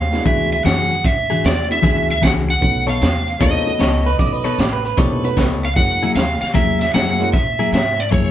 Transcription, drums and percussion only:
0.12 snare, closed hi-hat
0.26 kick, closed hi-hat
0.52 closed hi-hat
0.65 snare, closed hi-hat
0.91 closed hi-hat
1.05 kick, snare, closed hi-hat
1.31 closed hi-hat
1.44 snare, closed hi-hat
1.71 closed hi-hat
1.83 kick, snare, closed hi-hat
2.10 closed hi-hat
2.23 kick, snare, closed hi-hat
2.49 closed hi-hat
2.62 kick, closed hi-hat
2.88 closed hi-hat
3.01 snare, closed hi-hat
3.27 closed hi-hat
3.40 kick, snare, closed hi-hat
3.67 closed hi-hat
3.80 snare, closed hi-hat
4.06 closed hi-hat
4.19 kick, closed hi-hat
4.46 closed hi-hat
4.58 snare, closed hi-hat
4.85 closed hi-hat
4.98 kick, snare, closed hi-hat
5.24 closed hi-hat
5.37 kick, snare, closed hi-hat
5.63 closed hi-hat
5.76 kick, snare, closed hi-hat
6.03 closed hi-hat
6.16 snare, closed hi-hat
6.42 snare, closed hi-hat
6.55 kick, snare, closed hi-hat
6.81 snare, closed hi-hat
6.94 snare, closed hi-hat
7.20 closed hi-hat
7.34 kick, snare, closed hi-hat
7.60 closed hi-hat
7.73 snare, closed hi-hat
8.00 closed hi-hat
8.12 kick, closed hi-hat

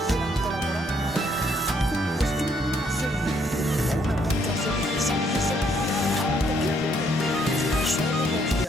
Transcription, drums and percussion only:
0.10 kick, ride
0.36 kick, ride
0.62 ride
0.89 ride
1.16 snare, ride
1.42 ride
1.68 ride
1.81 kick
1.95 ride
2.21 kick, ride
2.48 ride
2.73 ride
2.99 ride
3.27 snare
3.52 high tom
3.78 mid tom
3.92 mid tom
4.04 floor tom
4.18 floor tom
4.30 kick, crash
4.57 crash
4.83 crash
5.09 crash
5.35 snare, crash
5.62 kick, crash
5.88 crash
6.14 crash
6.41 kick, crash
6.67 crash
6.93 crash
7.20 crash
7.46 snare, crash
7.72 kick, crash
7.98 crash
8.25 snare, crash
8.51 kick, crash

